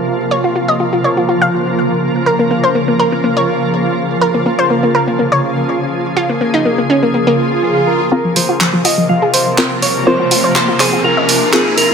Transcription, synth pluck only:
0.00 0.22 G#4 medium
0.31 0.38 C#5 medium
0.44 0.50 F4 medium
0.56 0.62 F4 medium
0.68 0.75 D#5 medium
0.80 0.87 F4 medium
0.93 0.99 F4 medium
1.04 1.11 C#5 medium
1.17 1.23 F4 medium
1.29 1.35 F4 medium
1.42 2.17 F5 medium
2.26 2.33 A#4 medium
2.39 2.45 A#3 medium
2.51 2.57 A#3 medium
2.64 2.70 C5 medium
2.75 2.82 A#3 medium
2.88 2.94 A#3 medium
2.99 3.06 A#4 medium
3.12 3.18 A#3 medium
3.24 3.31 A#3 medium
3.37 4.12 C#5 medium
4.21 4.28 A#4 loud
4.34 4.40 A#3 medium
4.46 4.53 A#3 medium
4.59 4.65 C5 medium
4.70 4.77 A#3 medium
4.83 4.89 A#3 medium
4.95 5.01 A#4 medium
5.08 5.14 A#3 medium
5.19 5.26 A#3 medium
5.32 6.07 C#5 medium
6.17 6.23 F4 medium
6.29 6.35 A#3 medium
6.41 6.48 A#3 medium
6.54 6.60 D#4 medium
6.65 6.72 A#3 medium
6.78 6.84 A#3 medium
6.90 6.97 C#4 medium
7.03 7.09 A#3 medium
7.14 7.21 A#3 medium
7.27 8.02 A#3 medium
8.12 8.18 F4 medium
8.25 8.31 F3 medium
8.36 8.43 F3 medium
8.49 8.55 F4 medium
8.60 8.67 F3 medium
8.73 8.79 F3 medium
8.85 8.92 F4 medium
8.98 9.04 F3 medium
9.09 9.16 F3 medium
9.22 9.98 G#4 medium
10.07 10.14 C5 loud
10.20 10.26 F4 medium
10.31 10.38 F4 medium
10.44 10.50 C5 medium
10.56 10.62 F4 medium
10.68 10.74 F4 medium
10.80 10.87 C5 medium
10.93 10.99 F4 medium
11.04 11.11 F4 medium
11.17 11.93 D#5 medium

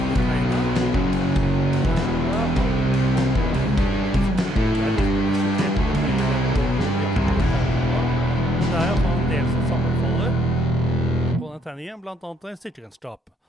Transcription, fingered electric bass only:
0.00 0.13 C2 loud
0.15 0.91 B1 medium
0.94 1.81 F#1 loud
1.85 2.53 E1 loud
2.57 3.32 C2 loud
3.35 3.53 E2 loud
3.54 3.65 C2 loud
3.67 3.77 C2 medium
3.78 4.12 G2 loud
4.15 4.26 C2 loud
4.27 muted fingered electric bass stroke soft
4.56 4.95 A2 loud
4.98 5.73 G2 loud
5.77 5.94 D2 loud
5.96 6.07 D2 loud
6.08 6.53 C2 medium
6.56 6.78 B1 loud
6.80 7.14 G2 medium
7.17 7.39 C2 medium
7.40 11.27 E1 medium

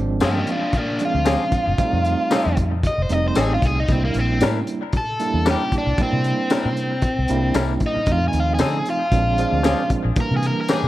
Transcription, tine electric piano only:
0.00 0.63 F3 medium
0.00 0.63 G#3 medium
0.00 0.63 C4 medium
0.00 0.63 D4 loud
1.01 1.71 F3 medium
1.01 1.71 G#3 medium
1.01 1.71 C4 medium
1.01 1.71 D4 medium
1.79 2.73 G3 medium
1.79 2.73 A3 medium
1.79 2.73 C4 medium
1.79 2.73 D#4 medium
3.09 3.80 G3 medium
3.09 3.80 A3 medium
3.09 3.80 C4 medium
3.09 3.81 D#4 medium
3.88 4.82 G3 medium
3.88 4.82 A#3 medium
3.88 4.83 D4 medium
3.88 4.83 E4 medium
5.20 5.90 G3 medium
5.20 5.90 A#3 medium
5.20 5.90 D4 medium
5.20 5.90 E4 medium
5.98 6.92 G3 medium
5.98 6.92 A#3 medium
5.98 6.92 D4 medium
5.98 6.92 E4 medium
7.29 7.99 G3 loud
7.29 7.99 A#3 medium
7.29 7.99 D4 medium
7.29 8.00 E4 medium
8.08 9.02 F3 medium
8.08 9.02 A3 medium
8.08 9.02 C4 medium
8.08 9.02 D#4 medium
9.12 9.36 F3 medium
9.12 9.36 G#3 medium
9.12 9.36 C4 medium
9.12 9.36 D4 medium
9.38 10.09 F3 medium
9.38 10.09 G#3 medium
9.38 10.09 C4 medium
9.38 10.09 D4 medium
10.17 10.88 E3 medium
10.17 10.88 G3 medium
10.17 10.88 A#3 medium
10.17 10.88 D4 medium

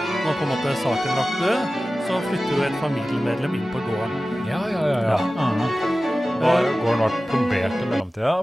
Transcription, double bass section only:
0.06 1.73 A1 medium
1.73 2.56 B1 medium
2.58 2.99 C#2 soft
3.00 3.43 C#2 soft
3.44 4.95 F#1 soft
5.18 5.26 F#1 soft
5.40 5.48 F#1 medium
5.61 5.69 F#1 soft
5.82 5.90 F#1 medium
6.04 6.12 F#1 soft
6.25 6.33 F#1 soft
6.45 6.53 F#1 soft
6.67 6.75 F#1 medium
6.88 6.96 G#1 medium
7.08 7.16 G#1 medium
7.29 7.37 G#1 medium
7.50 7.58 G#1 medium
7.71 7.79 G#1 soft
7.92 8.00 G#1 medium

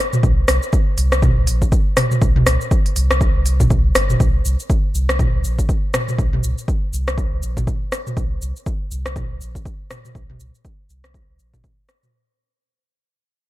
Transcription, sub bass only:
0.23 0.44 C2 loud
0.48 0.60 C2 loud
0.97 1.32 C2 medium
1.37 1.47 C2 loud
1.48 1.63 A#1 medium
1.62 1.70 G1 medium
2.22 2.42 C2 loud
2.47 2.58 C2 loud
2.96 3.30 C2 medium
3.35 3.92 C2 medium
3.95 4.16 G1 medium
4.20 4.40 C2 medium
4.45 4.56 C2 loud
4.94 5.29 C2 medium
5.34 5.43 C2 loud
5.44 5.60 A#1 medium
5.59 5.67 G1 medium
6.18 6.39 C2 loud
6.43 6.55 C2 loud
6.93 7.27 C2 medium
7.32 7.42 C2 loud
7.42 7.59 A#1 medium
7.57 7.65 G1 medium
8.17 8.37 C2 loud
8.42 8.53 C2 loud
8.91 9.26 C2 medium
9.31 9.40 C2 medium
9.41 9.57 A#1 medium
9.55 9.63 G1 medium
10.15 10.35 C2 medium
10.40 10.51 C2 loud
10.89 11.24 C2 medium
11.29 11.38 C2 loud
11.39 11.55 A#1 medium
11.54 11.62 G1 medium

